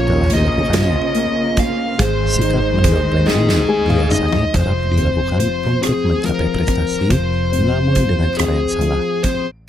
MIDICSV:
0, 0, Header, 1, 7, 480
1, 0, Start_track
1, 0, Tempo, 842697
1, 1134, Time_signature, 6, 3, 24, 8
1, 1616, Tempo, 854701
1, 5368, End_track
2, 0, Start_track
2, 0, Title_t, "Lead electric guitar"
2, 0, Program_c, 0, 29
2, 0, Note_on_c, 0, 73, 79
2, 167, Note_off_c, 0, 73, 0
2, 192, Note_on_c, 0, 75, 79
2, 908, Note_on_c, 0, 77, 84
2, 924, Note_off_c, 0, 75, 0
2, 1148, Note_off_c, 0, 77, 0
2, 1148, Note_on_c, 0, 72, 83
2, 1859, Note_on_c, 0, 68, 85
2, 2313, Note_off_c, 0, 68, 0
2, 2317, Note_off_c, 0, 72, 0
2, 2333, Note_on_c, 0, 75, 78
2, 2580, Note_off_c, 0, 75, 0
2, 2582, Note_on_c, 0, 72, 64
2, 3037, Note_off_c, 0, 72, 0
2, 3053, Note_on_c, 0, 72, 54
2, 3278, Note_off_c, 0, 72, 0
2, 3297, Note_on_c, 0, 68, 71
2, 3534, Note_off_c, 0, 68, 0
2, 3536, Note_on_c, 0, 70, 64
2, 3993, Note_off_c, 0, 70, 0
2, 4020, Note_on_c, 0, 72, 80
2, 4722, Note_on_c, 0, 68, 73
2, 4758, Note_off_c, 0, 72, 0
2, 5206, Note_on_c, 0, 72, 71
2, 5222, Note_off_c, 0, 68, 0
2, 5368, Note_off_c, 0, 72, 0
2, 5368, End_track
3, 0, Start_track
3, 0, Title_t, "Grand piano"
3, 0, Program_c, 1, 0
3, 0, Control_c, 1, 64, 127
3, 0, Note_on_c, 1, 58, 68
3, 0, Note_on_c, 1, 65, 68
3, 166, Note_off_c, 1, 58, 0
3, 174, Note_on_c, 1, 58, 53
3, 412, Note_off_c, 1, 65, 0
3, 420, Note_on_c, 1, 65, 68
3, 643, Note_off_c, 1, 58, 0
3, 652, Note_on_c, 1, 58, 64
3, 887, Note_off_c, 1, 65, 0
3, 896, Note_on_c, 1, 65, 54
3, 1118, Note_off_c, 1, 58, 0
3, 1128, Note_off_c, 1, 65, 0
3, 1130, Note_on_c, 1, 56, 70
3, 1142, Control_c, 1, 64, 0
3, 1243, Control_c, 1, 64, 127
3, 1374, Note_on_c, 1, 63, 53
3, 1613, Note_on_c, 1, 68, 54
3, 1845, Note_off_c, 1, 63, 0
3, 1853, Note_on_c, 1, 63, 66
3, 2083, Note_off_c, 1, 56, 0
3, 2092, Note_on_c, 1, 56, 63
3, 2093, Note_on_c, 1, 80, 68
3, 2205, Note_off_c, 1, 80, 0
3, 2208, Note_on_c, 1, 77, 57
3, 2318, Note_off_c, 1, 63, 0
3, 2322, Note_off_c, 1, 77, 0
3, 2327, Note_on_c, 1, 63, 53
3, 2327, Note_on_c, 1, 75, 60
3, 2550, Note_off_c, 1, 68, 0
3, 2554, Note_off_c, 1, 75, 0
3, 2558, Note_off_c, 1, 56, 0
3, 2563, Note_off_c, 1, 63, 0
3, 2567, Note_on_c, 1, 53, 44
3, 2581, Control_c, 1, 64, 0
3, 2683, Control_c, 1, 64, 127
3, 2810, Note_on_c, 1, 60, 47
3, 3041, Note_off_c, 1, 53, 0
3, 3050, Note_on_c, 1, 53, 46
3, 3277, Note_off_c, 1, 60, 0
3, 3286, Note_on_c, 1, 60, 47
3, 3516, Note_off_c, 1, 53, 0
3, 3525, Note_on_c, 1, 53, 48
3, 3759, Note_off_c, 1, 60, 0
3, 3767, Note_on_c, 1, 60, 43
3, 3997, Note_off_c, 1, 53, 0
3, 4006, Note_on_c, 1, 53, 49
3, 4239, Note_off_c, 1, 60, 0
3, 4247, Note_on_c, 1, 60, 50
3, 4482, Note_off_c, 1, 53, 0
3, 4491, Note_on_c, 1, 53, 43
3, 4722, Note_off_c, 1, 60, 0
3, 4730, Note_on_c, 1, 60, 51
3, 4961, Note_off_c, 1, 53, 0
3, 4969, Note_on_c, 1, 53, 50
3, 5197, Note_off_c, 1, 60, 0
3, 5206, Note_on_c, 1, 60, 45
3, 5368, Note_off_c, 1, 53, 0
3, 5368, Note_off_c, 1, 60, 0
3, 5368, End_track
4, 0, Start_track
4, 0, Title_t, "Steel-string acoustic guitar"
4, 0, Program_c, 2, 25
4, 0, Note_on_c, 2, 46, 78
4, 0, Note_on_c, 2, 53, 82
4, 0, Note_on_c, 2, 58, 72
4, 0, Note_on_c, 2, 61, 85
4, 0, Note_on_c, 2, 65, 96
4, 167, Note_off_c, 2, 58, 0
4, 173, Note_off_c, 2, 46, 0
4, 173, Note_off_c, 2, 61, 0
4, 174, Note_off_c, 2, 53, 0
4, 174, Note_on_c, 2, 58, 64
4, 180, Note_off_c, 2, 65, 0
4, 180, Note_on_c, 2, 61, 68
4, 186, Note_on_c, 2, 65, 64
4, 192, Note_on_c, 2, 72, 80
4, 407, Note_off_c, 2, 72, 0
4, 410, Note_off_c, 2, 61, 0
4, 410, Note_off_c, 2, 65, 0
4, 414, Note_off_c, 2, 58, 0
4, 414, Note_on_c, 2, 72, 69
4, 417, Note_on_c, 2, 61, 67
4, 417, Note_on_c, 2, 65, 78
4, 422, Note_on_c, 2, 58, 68
4, 424, Note_on_c, 2, 53, 72
4, 426, Note_on_c, 2, 46, 58
4, 886, Note_off_c, 2, 72, 0
4, 888, Note_on_c, 2, 72, 53
4, 890, Note_off_c, 2, 65, 0
4, 896, Note_off_c, 2, 61, 0
4, 897, Note_on_c, 2, 65, 53
4, 898, Note_off_c, 2, 58, 0
4, 899, Note_off_c, 2, 53, 0
4, 900, Note_off_c, 2, 46, 0
4, 906, Note_on_c, 2, 61, 47
4, 908, Note_on_c, 2, 58, 43
4, 1131, Note_off_c, 2, 72, 0
4, 1133, Note_on_c, 2, 44, 75
4, 1135, Note_off_c, 2, 65, 0
4, 1136, Note_off_c, 2, 58, 0
4, 1137, Note_on_c, 2, 51, 74
4, 1139, Note_on_c, 2, 56, 80
4, 1140, Note_off_c, 2, 61, 0
4, 1144, Note_on_c, 2, 60, 70
4, 1145, Note_on_c, 2, 63, 75
4, 1148, Note_on_c, 2, 72, 78
4, 1611, Note_off_c, 2, 56, 0
4, 1613, Note_on_c, 2, 56, 59
4, 1615, Note_off_c, 2, 44, 0
4, 1617, Note_off_c, 2, 51, 0
4, 1618, Note_off_c, 2, 60, 0
4, 1618, Note_off_c, 2, 63, 0
4, 1621, Note_on_c, 2, 60, 65
4, 1625, Note_on_c, 2, 63, 75
4, 1629, Note_off_c, 2, 72, 0
4, 1631, Note_on_c, 2, 72, 68
4, 1846, Note_off_c, 2, 72, 0
4, 1850, Note_off_c, 2, 63, 0
4, 1852, Note_off_c, 2, 60, 0
4, 1852, Note_on_c, 2, 72, 81
4, 1853, Note_off_c, 2, 56, 0
4, 1857, Note_on_c, 2, 63, 71
4, 1858, Note_on_c, 2, 60, 73
4, 1860, Note_on_c, 2, 56, 67
4, 1863, Note_on_c, 2, 51, 65
4, 1864, Note_on_c, 2, 44, 65
4, 2326, Note_off_c, 2, 72, 0
4, 2329, Note_on_c, 2, 72, 53
4, 2330, Note_off_c, 2, 63, 0
4, 2336, Note_on_c, 2, 63, 52
4, 2337, Note_off_c, 2, 51, 0
4, 2337, Note_off_c, 2, 60, 0
4, 2338, Note_off_c, 2, 44, 0
4, 2340, Note_on_c, 2, 60, 46
4, 2344, Note_off_c, 2, 56, 0
4, 2346, Note_on_c, 2, 56, 48
4, 2571, Note_off_c, 2, 72, 0
4, 2575, Note_off_c, 2, 63, 0
4, 2577, Note_off_c, 2, 60, 0
4, 2580, Note_off_c, 2, 56, 0
4, 5368, End_track
5, 0, Start_track
5, 0, Title_t, "String section"
5, 0, Program_c, 3, 48
5, 0, Note_on_c, 3, 49, 83
5, 0, Note_on_c, 3, 58, 65
5, 1111, Note_off_c, 3, 58, 0
5, 1122, Note_off_c, 3, 49, 0
5, 1128, Note_on_c, 3, 51, 79
5, 1131, Note_on_c, 3, 56, 67
5, 2556, Note_off_c, 3, 51, 0
5, 2558, Note_off_c, 3, 56, 0
5, 5368, End_track
6, 0, Start_track
6, 0, Title_t, "Fingered electric bass"
6, 0, Program_c, 4, 33
6, 0, Note_on_c, 4, 34, 110
6, 1112, Note_off_c, 4, 34, 0
6, 1134, Note_on_c, 4, 32, 98
6, 2551, Note_off_c, 4, 32, 0
6, 2572, Note_on_c, 4, 29, 69
6, 3993, Note_off_c, 4, 29, 0
6, 4012, Note_on_c, 4, 29, 82
6, 5368, Note_off_c, 4, 29, 0
6, 5368, End_track
7, 0, Start_track
7, 0, Title_t, "Drums"
7, 170, Note_on_c, 9, 42, 75
7, 227, Note_off_c, 9, 42, 0
7, 418, Note_on_c, 9, 42, 97
7, 422, Note_on_c, 9, 38, 101
7, 474, Note_off_c, 9, 42, 0
7, 479, Note_off_c, 9, 38, 0
7, 653, Note_on_c, 9, 42, 47
7, 710, Note_off_c, 9, 42, 0
7, 893, Note_on_c, 9, 42, 59
7, 896, Note_on_c, 9, 36, 81
7, 950, Note_off_c, 9, 42, 0
7, 953, Note_off_c, 9, 36, 0
7, 1135, Note_on_c, 9, 36, 96
7, 1137, Note_on_c, 9, 42, 84
7, 1192, Note_off_c, 9, 36, 0
7, 1194, Note_off_c, 9, 42, 0
7, 1375, Note_on_c, 9, 42, 51
7, 1432, Note_off_c, 9, 42, 0
7, 1618, Note_on_c, 9, 36, 93
7, 1618, Note_on_c, 9, 42, 79
7, 1674, Note_off_c, 9, 36, 0
7, 1674, Note_off_c, 9, 42, 0
7, 1865, Note_on_c, 9, 38, 59
7, 1921, Note_off_c, 9, 38, 0
7, 1981, Note_on_c, 9, 38, 59
7, 2038, Note_off_c, 9, 38, 0
7, 2213, Note_on_c, 9, 47, 76
7, 2270, Note_off_c, 9, 47, 0
7, 2333, Note_on_c, 9, 45, 97
7, 2389, Note_off_c, 9, 45, 0
7, 2452, Note_on_c, 9, 43, 92
7, 2508, Note_off_c, 9, 43, 0
7, 2573, Note_on_c, 9, 36, 80
7, 2573, Note_on_c, 9, 42, 66
7, 2629, Note_off_c, 9, 42, 0
7, 2630, Note_off_c, 9, 36, 0
7, 2816, Note_on_c, 9, 42, 42
7, 2872, Note_off_c, 9, 42, 0
7, 3055, Note_on_c, 9, 42, 58
7, 3111, Note_off_c, 9, 42, 0
7, 3296, Note_on_c, 9, 42, 73
7, 3300, Note_on_c, 9, 37, 72
7, 3352, Note_off_c, 9, 42, 0
7, 3357, Note_off_c, 9, 37, 0
7, 3535, Note_on_c, 9, 42, 37
7, 3592, Note_off_c, 9, 42, 0
7, 3772, Note_on_c, 9, 42, 51
7, 3774, Note_on_c, 9, 36, 68
7, 3829, Note_off_c, 9, 42, 0
7, 3830, Note_off_c, 9, 36, 0
7, 4012, Note_on_c, 9, 42, 68
7, 4013, Note_on_c, 9, 36, 79
7, 4068, Note_off_c, 9, 42, 0
7, 4069, Note_off_c, 9, 36, 0
7, 4251, Note_on_c, 9, 42, 45
7, 4308, Note_off_c, 9, 42, 0
7, 4489, Note_on_c, 9, 42, 61
7, 4492, Note_on_c, 9, 36, 63
7, 4545, Note_off_c, 9, 42, 0
7, 4548, Note_off_c, 9, 36, 0
7, 4734, Note_on_c, 9, 42, 75
7, 4738, Note_on_c, 9, 37, 87
7, 4790, Note_off_c, 9, 42, 0
7, 4794, Note_off_c, 9, 37, 0
7, 4971, Note_on_c, 9, 42, 35
7, 5027, Note_off_c, 9, 42, 0
7, 5209, Note_on_c, 9, 42, 52
7, 5212, Note_on_c, 9, 36, 71
7, 5266, Note_off_c, 9, 42, 0
7, 5268, Note_off_c, 9, 36, 0
7, 5368, End_track
0, 0, End_of_file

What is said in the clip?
telah dilakukannya. Sikap mendompleng ini biasanya kerap dilakukan untuk mencapai prestasi namun dengan cara yang salah.